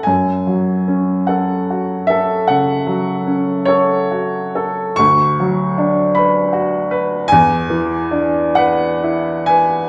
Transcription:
\new Staff \with { instrumentName = "Upright piano" } { \time 12/8 \key fis \minor \tempo 4. = 49 << { gis''4. fis''4 e''8 fis''4. cis''4. | cis'''4. b''4. gis''4. fis''4 gis''8 | } \\ { fis,8 fis8 cis'8 a'8 fis'8 a'8 cis8 fis8 cis'8 a'8 fis'8 a'8 | d,8 fis8 d'8 b'8 fis'8 b'8 e,8 e8 d'8 b'8 e'8 b'8 | } >> }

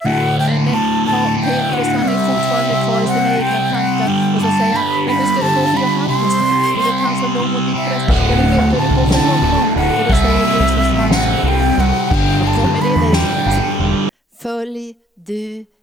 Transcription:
<<
  \new Staff \with { instrumentName = "Flute" } { \time 6/8 \key d \mixolydian \tempo 4. = 60 fis''8 g''8 a''8 a''8 g''8 fis''8 | e''4. fis''8 g''8 fis''8 | g''8 a''8 b''8 b''8 a''8 b''8 | c'''2 r8 e''8 |
fis''4 a''8 a''4 fis''8 | e''4. fis''8 g''8 fis''8 | g''8 a''8 b''8 g''4 r8 | }
  \new Staff \with { instrumentName = "Distorted electric guitar" } { \clef bass \time 6/8 \key d \mixolydian <d, a, d>8 <a, d>8 <d, a, d>8 <a, d>8 <d, a, d>8 <a, d>8 | <c g c'>8 <g c'>8 <c g c'>8 <g c'>8 <c g c'>8 <g c'>8 | <g, d g>8 <d g>8 <g, d g>8 <d g>8 <g, d g>8 <d g>8 | <c g c'>8 <g c'>8 <c g c'>8 <g c'>8 <c g c'>8 <g c'>8 |
<d, a, d>8 <a, d>8 <d, a, d>8 <a, d>8 <d, a, d>8 <a, d>8 | <c g c'>8 <g c'>8 <c g c'>8 <g c'>8 <c g c'>8 <g c'>8 | <g, d g>8 <d g>8 <g, d g>8 <d g>8 <g, d g>8 <d g>8 | }
  \new Staff \with { instrumentName = "Picked electric bass" } { \clef bass \time 6/8 \key d \mixolydian r2. | r2. | r2. | r2. |
d,,8. d,16 r16 c,8 r16 d,,16 r16 d,,16 r16 | c,8 r16 c,8 a,,8. c,8 c,16 r16 | g,,8. g,16 r16 e,8 r16 g,,16 r16 e,,16 r16 | }
  \new DrumStaff \with { instrumentName = "Drums" } \drummode { \time 6/8 r4. r4. | r4. r4. | r4. r4. | r4. r4. |
<cymc bd>8 cymr8 cymr8 <cymr sn>8 cymr8 cymr8 | <bd cymr>8 cymr8 cymr8 <cymr sn>8 cymr8 cymr8 | <cymc bd>8 cymr8 cymr8 <cymr sn>8 cymr8 cymr8 | }
>>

